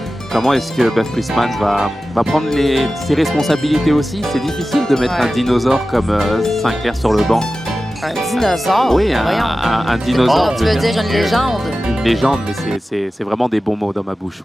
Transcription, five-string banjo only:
X:1
M:4/4
L:1/8
Q:"Swing" 1/4=245
K:C
V:1 name="Five-string banjo"
z2 [G,B,D] z3 [G,B,D] z | z2 [G,CE] z3 [G,CE] z | z2 [A,CF] z3 [A,CF] z | z2 [A,CF] z3 [A,CF] z |
z2 [G,B,D] z3 [G,B,D] z | z2 [G,B,D] z3 [G,B,D] z | z2 [A,CF] z3 [A,CF] z | z2 [G,CE] z3 [G,CE] z |
z2 [G,B,D] z3 [G,B,D] z | z2 [G,CE] z3 [G,CE] z | C G, E G E G, G G, | G, C F G C G C F |
G, C E G C G C E |]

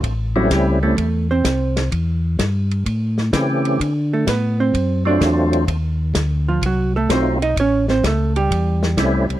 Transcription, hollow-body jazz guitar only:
X:1
M:4/4
L:1/8
Q:"Swing" 1/4=128
K:D
V:1 name="Hollow-body jazz guitar"
z [F,F] [G,G] [A,A]2 [^B,^B]3 | z8 | z [A,A] [B,B] [=C=c]2 [Dd]3 | z3 [=F,=F] [^F,^F] [A,A] [^B,^B] [^D^d] |
[Cc] [^B,^B] [A,A] [G,G]4- [G,G] |]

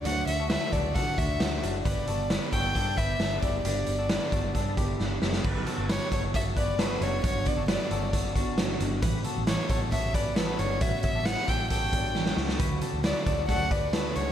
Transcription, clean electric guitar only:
X:1
M:4/4
L:1/16
Q:1/4=134
K:Glyd
V:1 name="Clean electric guitar"
[DF]3 [FA] [FB]2 [FA]2 [FA]2 [DF]4 [DF]2 | [GB]2 [FA]2 [GB]2 [FA]2 [DA]2 [GB]2 [DA]2 [EG]2 | [DG]3 [FA] [GB]2 [FA]2 [DA]2 [EG]4 [EG]2 | [GB]2 [FA]2 [GB]2 [FA]2 [FA]2 [GB]2 [FA]2 [DF]2 |
[DF]3 [FA] [GB]2 [FA]2 [FA]2 [DF]4 [DF]2 | [GB]2 [FA]2 [GB]2 [FA]2 [FA]2 [GB]2 [FA]2 [DF]2 | [CF]3 [FA] [GB]2 [FA]2 [FA]2 [F,D]4 [DF]2 | [FB]2 [FA]2 [FB]2 [FA]2 [FA]2 [GB]2 [FA]2 [DF]2 |]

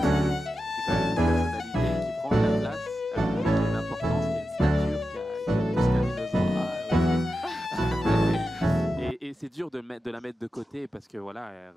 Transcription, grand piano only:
X:1
M:4/4
L:1/16
Q:1/4=105
K:D
V:1 name="Grand piano" clef=bass
[D,,D,F,CDA]2 z4 [A,,,A,,F,CDA]2 [E,,E,B,D^G]2 z2 [B,,,B,,E,B,DG]2 z2 | [A,,,A,,F,A,DA]2 z4 [A,,,A,,F,A,DA]2 [A,,,A,,E,A,CA]2 z2 [E,,,E,,E,A,CA]2 z2 | [D,,D,F,A,DA]2 z4 [A,,,A,,F,A,DA]2 [B,,,B,,^D,A,B,F]2 z2 [F,,,F,,D,A,B,F]2 z2 | [E,,E,F,B,F]2 z4 [B,,,B,,E,F,B,F]2 [A,,,A,,C,F,A,E]2 z2 [E,,,E,,C,F,A,E]2 z/2 C,,/2 D,,/2 z/2 |]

